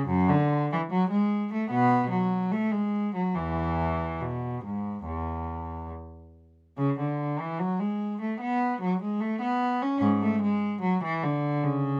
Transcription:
0, 0, Header, 1, 2, 480
1, 0, Start_track
1, 0, Tempo, 811908
1, 47, Time_signature, 4, 2, 24, 8
1, 1485, Tempo, 851064
1, 3885, Tempo, 809717
1, 6985, End_track
2, 0, Start_track
2, 0, Title_t, "Cello"
2, 0, Program_c, 0, 42
2, 45, Note_on_c, 0, 42, 78
2, 169, Note_off_c, 0, 42, 0
2, 171, Note_on_c, 0, 50, 66
2, 413, Note_off_c, 0, 50, 0
2, 429, Note_on_c, 0, 52, 54
2, 473, Note_off_c, 0, 52, 0
2, 537, Note_on_c, 0, 54, 72
2, 650, Note_off_c, 0, 54, 0
2, 653, Note_on_c, 0, 56, 59
2, 881, Note_off_c, 0, 56, 0
2, 907, Note_on_c, 0, 57, 53
2, 1005, Note_on_c, 0, 47, 55
2, 1006, Note_on_c, 0, 59, 67
2, 1013, Note_off_c, 0, 57, 0
2, 1226, Note_off_c, 0, 47, 0
2, 1238, Note_off_c, 0, 59, 0
2, 1243, Note_on_c, 0, 54, 58
2, 1480, Note_off_c, 0, 54, 0
2, 1488, Note_on_c, 0, 57, 62
2, 1601, Note_on_c, 0, 56, 56
2, 1604, Note_off_c, 0, 57, 0
2, 1842, Note_off_c, 0, 56, 0
2, 1846, Note_on_c, 0, 54, 48
2, 1960, Note_on_c, 0, 52, 52
2, 1963, Note_on_c, 0, 40, 46
2, 1964, Note_off_c, 0, 54, 0
2, 2425, Note_off_c, 0, 40, 0
2, 2444, Note_on_c, 0, 47, 50
2, 2446, Note_off_c, 0, 52, 0
2, 2685, Note_off_c, 0, 47, 0
2, 2685, Note_on_c, 0, 44, 45
2, 2919, Note_off_c, 0, 44, 0
2, 2920, Note_on_c, 0, 40, 41
2, 3390, Note_off_c, 0, 40, 0
2, 3889, Note_on_c, 0, 49, 61
2, 4001, Note_off_c, 0, 49, 0
2, 4017, Note_on_c, 0, 50, 47
2, 4250, Note_off_c, 0, 50, 0
2, 4257, Note_on_c, 0, 52, 48
2, 4372, Note_on_c, 0, 54, 54
2, 4374, Note_off_c, 0, 52, 0
2, 4492, Note_off_c, 0, 54, 0
2, 4494, Note_on_c, 0, 56, 53
2, 4732, Note_off_c, 0, 56, 0
2, 4744, Note_on_c, 0, 57, 45
2, 4855, Note_off_c, 0, 57, 0
2, 4856, Note_on_c, 0, 59, 58
2, 5089, Note_off_c, 0, 59, 0
2, 5098, Note_on_c, 0, 54, 53
2, 5213, Note_off_c, 0, 54, 0
2, 5222, Note_on_c, 0, 56, 49
2, 5331, Note_on_c, 0, 57, 55
2, 5335, Note_off_c, 0, 56, 0
2, 5452, Note_off_c, 0, 57, 0
2, 5453, Note_on_c, 0, 59, 57
2, 5686, Note_off_c, 0, 59, 0
2, 5696, Note_on_c, 0, 61, 55
2, 5806, Note_on_c, 0, 44, 69
2, 5812, Note_off_c, 0, 61, 0
2, 5925, Note_off_c, 0, 44, 0
2, 5934, Note_on_c, 0, 57, 52
2, 6048, Note_off_c, 0, 57, 0
2, 6049, Note_on_c, 0, 56, 57
2, 6283, Note_off_c, 0, 56, 0
2, 6284, Note_on_c, 0, 54, 59
2, 6403, Note_off_c, 0, 54, 0
2, 6416, Note_on_c, 0, 52, 54
2, 6529, Note_off_c, 0, 52, 0
2, 6532, Note_on_c, 0, 50, 53
2, 6768, Note_on_c, 0, 49, 61
2, 6769, Note_off_c, 0, 50, 0
2, 6985, Note_off_c, 0, 49, 0
2, 6985, End_track
0, 0, End_of_file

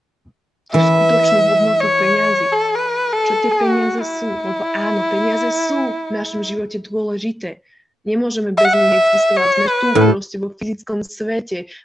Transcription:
0, 0, Header, 1, 3, 480
1, 0, Start_track
1, 0, Tempo, 500000
1, 9749, End_track
2, 0, Start_track
2, 0, Title_t, "Erhu"
2, 0, Program_c, 0, 110
2, 692, Note_on_c, 0, 76, 76
2, 1733, Note_on_c, 0, 73, 75
2, 1747, Note_off_c, 0, 76, 0
2, 2422, Note_on_c, 0, 69, 66
2, 2436, Note_off_c, 0, 73, 0
2, 2640, Note_on_c, 0, 71, 61
2, 2655, Note_off_c, 0, 69, 0
2, 3003, Note_on_c, 0, 69, 71
2, 3017, Note_off_c, 0, 71, 0
2, 3370, Note_on_c, 0, 66, 62
2, 3384, Note_off_c, 0, 69, 0
2, 3845, Note_on_c, 0, 64, 60
2, 3859, Note_off_c, 0, 66, 0
2, 6216, Note_off_c, 0, 64, 0
2, 8230, Note_on_c, 0, 76, 76
2, 8302, Note_on_c, 0, 78, 70
2, 8316, Note_off_c, 0, 76, 0
2, 8379, Note_on_c, 0, 76, 84
2, 8393, Note_off_c, 0, 78, 0
2, 8989, Note_on_c, 0, 73, 82
2, 9003, Note_off_c, 0, 76, 0
2, 9287, Note_on_c, 0, 71, 73
2, 9301, Note_off_c, 0, 73, 0
2, 9609, Note_on_c, 0, 69, 74
2, 9623, Note_off_c, 0, 71, 0
2, 9749, Note_off_c, 0, 69, 0
2, 9749, End_track
3, 0, Start_track
3, 0, Title_t, "Guzheng"
3, 0, Program_c, 1, 107
3, 711, Note_on_c, 1, 52, 39
3, 3711, Note_off_c, 1, 52, 0
3, 9556, Note_on_c, 1, 45, 55
3, 9749, Note_off_c, 1, 45, 0
3, 9749, End_track
0, 0, End_of_file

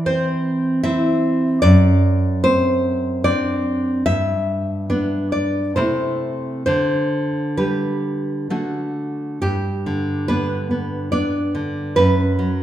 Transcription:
0, 0, Header, 1, 2, 480
1, 0, Start_track
1, 0, Key_signature, 1, "major"
1, 0, Tempo, 789474
1, 995, Time_signature, 3, 2, 24, 8
1, 1480, Tempo, 824176
1, 2920, Tempo, 875912
1, 3880, Tempo, 920245
1, 5320, Tempo, 849858
1, 7133, End_track
2, 0, Start_track
2, 0, Title_t, "Nylon-string guitar"
2, 0, Program_c, 0, 24
2, 0, Note_on_c, 0, 52, 67
2, 37, Note_on_c, 0, 60, 57
2, 38, Note_on_c, 0, 72, 76
2, 498, Note_off_c, 0, 72, 0
2, 504, Note_off_c, 0, 60, 0
2, 507, Note_on_c, 0, 76, 86
2, 512, Note_on_c, 0, 60, 53
2, 515, Note_on_c, 0, 64, 50
2, 967, Note_off_c, 0, 60, 0
2, 969, Note_off_c, 0, 64, 0
2, 970, Note_off_c, 0, 76, 0
2, 973, Note_off_c, 0, 52, 0
2, 984, Note_on_c, 0, 74, 93
2, 991, Note_on_c, 0, 42, 75
2, 1454, Note_off_c, 0, 74, 0
2, 1482, Note_on_c, 0, 60, 50
2, 1482, Note_on_c, 0, 72, 86
2, 1935, Note_off_c, 0, 72, 0
2, 1944, Note_off_c, 0, 60, 0
2, 1950, Note_on_c, 0, 60, 44
2, 1951, Note_on_c, 0, 74, 80
2, 1958, Note_on_c, 0, 62, 48
2, 2405, Note_off_c, 0, 42, 0
2, 2405, Note_off_c, 0, 60, 0
2, 2409, Note_off_c, 0, 62, 0
2, 2409, Note_off_c, 0, 74, 0
2, 2425, Note_on_c, 0, 76, 98
2, 2426, Note_on_c, 0, 43, 63
2, 2914, Note_on_c, 0, 62, 56
2, 2915, Note_on_c, 0, 59, 46
2, 3130, Note_off_c, 0, 76, 0
2, 3147, Note_on_c, 0, 74, 59
2, 3366, Note_off_c, 0, 59, 0
2, 3367, Note_off_c, 0, 43, 0
2, 3367, Note_off_c, 0, 62, 0
2, 3377, Note_off_c, 0, 74, 0
2, 3387, Note_on_c, 0, 72, 65
2, 3391, Note_on_c, 0, 48, 52
2, 3391, Note_on_c, 0, 57, 36
2, 3393, Note_on_c, 0, 64, 38
2, 3394, Note_off_c, 0, 57, 0
2, 3394, Note_on_c, 0, 57, 37
2, 3396, Note_off_c, 0, 64, 0
2, 3396, Note_on_c, 0, 64, 42
2, 3858, Note_off_c, 0, 72, 0
2, 3859, Note_off_c, 0, 57, 0
2, 3860, Note_off_c, 0, 64, 0
2, 3866, Note_off_c, 0, 48, 0
2, 3880, Note_on_c, 0, 72, 73
2, 3886, Note_on_c, 0, 50, 57
2, 4345, Note_off_c, 0, 72, 0
2, 4358, Note_on_c, 0, 55, 38
2, 4358, Note_on_c, 0, 71, 58
2, 4361, Note_on_c, 0, 67, 45
2, 4822, Note_off_c, 0, 55, 0
2, 4823, Note_off_c, 0, 67, 0
2, 4828, Note_off_c, 0, 50, 0
2, 4842, Note_on_c, 0, 57, 36
2, 4843, Note_on_c, 0, 50, 49
2, 4845, Note_off_c, 0, 57, 0
2, 4845, Note_on_c, 0, 57, 32
2, 4846, Note_on_c, 0, 66, 35
2, 4847, Note_off_c, 0, 66, 0
2, 4847, Note_on_c, 0, 66, 34
2, 5060, Note_off_c, 0, 71, 0
2, 5300, Note_off_c, 0, 57, 0
2, 5300, Note_off_c, 0, 66, 0
2, 5305, Note_off_c, 0, 50, 0
2, 5318, Note_on_c, 0, 67, 74
2, 5323, Note_on_c, 0, 43, 58
2, 5571, Note_on_c, 0, 50, 47
2, 5786, Note_off_c, 0, 67, 0
2, 5808, Note_on_c, 0, 71, 75
2, 5813, Note_on_c, 0, 59, 51
2, 5813, Note_on_c, 0, 62, 51
2, 6041, Note_off_c, 0, 59, 0
2, 6048, Note_on_c, 0, 59, 38
2, 6269, Note_off_c, 0, 71, 0
2, 6277, Note_off_c, 0, 59, 0
2, 6279, Note_off_c, 0, 62, 0
2, 6279, Note_on_c, 0, 74, 75
2, 6285, Note_on_c, 0, 59, 43
2, 6285, Note_on_c, 0, 62, 51
2, 6290, Note_off_c, 0, 50, 0
2, 6522, Note_on_c, 0, 50, 42
2, 6742, Note_off_c, 0, 59, 0
2, 6743, Note_off_c, 0, 62, 0
2, 6743, Note_off_c, 0, 74, 0
2, 6745, Note_off_c, 0, 43, 0
2, 6755, Note_on_c, 0, 71, 88
2, 6758, Note_on_c, 0, 42, 65
2, 6764, Note_off_c, 0, 50, 0
2, 6996, Note_on_c, 0, 54, 47
2, 7133, Note_off_c, 0, 42, 0
2, 7133, Note_off_c, 0, 54, 0
2, 7133, Note_off_c, 0, 71, 0
2, 7133, End_track
0, 0, End_of_file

